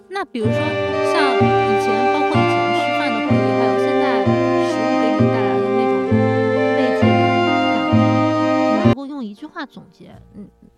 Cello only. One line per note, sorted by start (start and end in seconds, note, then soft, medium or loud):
0.44 1.27 A#2 soft
1.40 2.21 A#2 soft
2.34 3.16 A#2 soft
3.29 4.12 A#2 soft
4.26 5.05 A#2 soft
5.19 5.97 A#2 soft
6.11 6.89 A2 soft
7.02 7.79 A2 soft
7.92 8.71 A2 soft
8.84 8.93 A#2 soft